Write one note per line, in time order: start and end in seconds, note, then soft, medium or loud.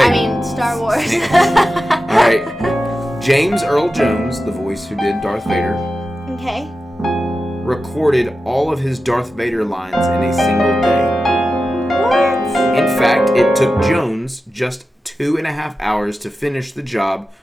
0.00 0.06 G1 medium
0.00 0.09 G3 soft
0.00 0.10 C4 soft
0.00 0.12 E4 soft
0.00 0.13 G#5 loud
0.00 1.42 A#5 loud
0.00 1.42 C6 medium
0.06 1.32 G1 medium
0.06 1.33 G3 soft
0.06 1.33 C4 soft
0.06 0.97 G5 medium
0.12 1.35 E4 soft
1.30 2.59 G#1 medium
1.30 2.60 F3 soft
1.30 1.39 G5 medium
1.34 2.61 C4 soft
1.34 2.62 F4 soft
1.34 2.22 F5 medium
2.20 2.66 D#5 medium
2.60 3.95 A#1 medium
2.60 3.96 F3 soft
2.60 3.97 C#4 soft
2.64 3.98 G4 soft
2.64 3.55 C#5 medium
3.52 4.01 F5 medium
3.95 5.46 E2 medium
3.95 5.47 A#3 soft
3.95 5.47 C4 soft
3.99 5.49 G4 soft
3.99 5.00 E5 medium
4.98 5.48 G5 medium
5.46 6.98 F2 soft
5.46 7.00 G#3 soft
5.46 7.01 C4 soft
5.50 7.02 F4 soft
5.50 7.05 G5 medium
6.99 9.90 F2 soft
6.99 9.91 G#3 soft
6.99 9.92 C4 soft
7.04 9.93 F4 soft
7.04 8.52 G#5 medium
9.93 13.78 F2 medium
9.93 10.37 C5 medium
9.93 10.39 F5 medium
10.19 10.55 C3 medium
10.38 10.77 G#3 medium
10.38 10.58 D#5 medium
10.38 10.62 G5 loud
10.60 10.99 C4 medium
10.60 10.83 C5 medium
10.60 10.84 D#5 medium
10.83 11.21 F4 medium
10.83 11.25 C#5 medium
10.83 11.25 F5 loud
11.08 11.43 C4 medium
11.25 11.64 F4 medium
11.25 11.89 F5 medium
11.25 11.92 G#5 medium
11.52 11.86 C4 medium
11.74 12.08 F4 medium
11.90 12.28 C4 medium
11.90 12.13 C#5 medium
11.90 12.14 F5 medium
12.11 12.50 F4 medium
12.11 12.54 D#5 medium
12.11 12.56 G5 loud
12.39 12.72 G#3 medium
12.55 12.92 C3 medium
12.55 12.77 C5 medium
12.55 12.78 F5 loud
12.77 13.13 G#3 medium
12.77 12.98 C5 medium
12.77 12.99 D#5 medium
12.97 13.33 C3 medium
12.97 13.18 A#4 medium
12.97 13.19 C#5 medium
13.17 13.53 G#3 medium
13.17 13.38 G#4 medium
13.17 13.39 C5 medium
13.37 13.74 C3 medium
13.37 13.78 A#4 medium
13.37 13.80 C#5 medium
13.61 13.82 G#3 medium
13.76 14.01 G2 medium
13.76 14.01 A4 medium
13.76 14.01 C5 medium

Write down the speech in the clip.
I mean, Star Wars. All right. James Earl Jones, the voice who did Darth Vader, okay. recorded all of his Darth Vader lines in a single day. What? In fact, it took Jones just two and a half hours to finish the job